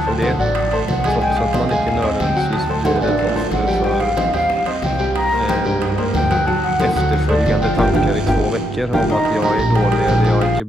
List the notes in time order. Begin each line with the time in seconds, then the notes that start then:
Already playing: D2 A5
0.06 A3 A4 C5, high bongo, high conga
0.22 A3 A4 C5 F#5, high bongo, high conga, high timbale, short guiro
0.38 A1 F#3 F#4 D5 F#5, high bongo, short guiro
0.55 high bongo, high conga, high timbale, long guiro
0.71 A3 A4 C5, high conga, high timbale
0.88 C2 F#5, high bongo, low bongo, high conga, low timbale, short guiro
1.04 G#3 G#4 G#5, high bongo, high conga, high timbale, short guiro
1.21 G#3 G#4 G5 G#5, high bongo, high conga, long guiro
1.37 F5, high conga, high timbale
1.53 C4 C5 D#5, high bongo, high conga, high timbale, short guiro
1.69 D#2 G#3 G#4 F5 G#5, high conga, high timbale, short guiro
1.87 high bongo, high conga, long guiro
2.02 C4 C5 D#5, high conga, high timbale
2.20 D2 G5, high bongo, low bongo, high conga, short guiro
2.36 F#3 F#4 F#5, high conga, short guiro
2.52 A5, high bongo, high conga, high timbale, long guiro
2.69 A3 A4 C5, high bongo, high conga
2.85 A3 A4 C5 F#5, high bongo, high conga, high timbale, short guiro
2.96 high timbale
3.01 A1 F#3 F#4 D5 F#5, high bongo, short guiro
3.08 high timbale
3.18 high bongo, high conga, high timbale, long guiro
3.29 low timbale
3.35 A3 A4 C5, high conga
3.51 A1 F#5, high bongo, low bongo, high conga, low timbale, short guiro
3.67 G3 G4 G5, high bongo, high conga, short guiro
3.74 low timbale
3.84 G3 G4 G5, high bongo, high conga, long guiro
4.00 F5, high conga, high timbale
4.16 C4 C5 D#5, high bongo, high conga, high timbale, short guiro
4.33 D#2 G3 G4 F5 G5, high conga, high timbale, short guiro
4.49 high bongo, high conga, long guiro
4.66 C4 C5 D#5, high conga, high timbale
4.82 C2 G5, high bongo, low bongo, high conga, short guiro
4.99 G3 G4 G5, high conga, short guiro
5.16 A#5, high bongo, high conga, high timbale, long guiro
5.32 A#3 A#4 C5, high bongo, high conga
5.48 A#3 A#4 C5 G5, high bongo, high conga, high timbale, short guiro
5.64 G2 G3 G4 G5, high bongo, short guiro
5.81 high bongo, high conga, high timbale, long guiro
5.98 A#3 A#4 C5, high conga, high timbale
6.13 D2 G5, high bongo, low bongo, high conga, low timbale, short guiro
6.30 F#3 F#4 F#5, high bongo, high conga, high timbale, short guiro
6.47 F#3 F#4 F#5 A5, high bongo, high conga, long guiro
6.63 F#5, high conga, high timbale
6.80 A3 A4 C5, high bongo, high conga, high timbale, short guiro
6.95 D2 F#3 F#4 F#5, high conga, high timbale, short guiro
7.13 high bongo, high conga, long guiro
7.28 A3 A4 C5 D5, high conga, high timbale
7.45 G1, high bongo, low bongo, high conga, low timbale, short guiro
7.60 F3 F4 F5 G5, high conga, short guiro
7.77 G1 F4 G4 A#4 G5, low bongo, high conga, high timbale, long guiro
7.94 G1 F4 G4 A#4 G5, low bongo, high conga, high timbale, long guiro
8.27 G1 F4 G4 A#4 G5, low bongo, high conga, high timbale, long guiro
8.93 G1 F4 G4 A#4 G5, low bongo, high conga, high timbale, long guiro
9.10 D#3 D#4 D#5 A#5, high bongo, high conga, long guiro
9.25 high conga, high timbale
9.42 G3 G4 A#4 A#5, high bongo, high conga, high timbale, short guiro
9.58 A#1, short guiro
9.75 G3 G4 A#4 G5, high bongo, high conga, high timbale, long guiro
9.92 G3 G4 A#4, high conga, high timbale
10.07 A#1, high bongo, low bongo, high conga, low timbale, short guiro
10.25 F3 F4 G#4, high timbale, short guiro
10.41 F5, high bongo, high conga, high timbale, long guiro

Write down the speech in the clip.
for det, trots at man ikke nødvendigvis blir et offer for eh, efterfølgende tanker i to uker om at jeg er dårlig eller jeg er ikke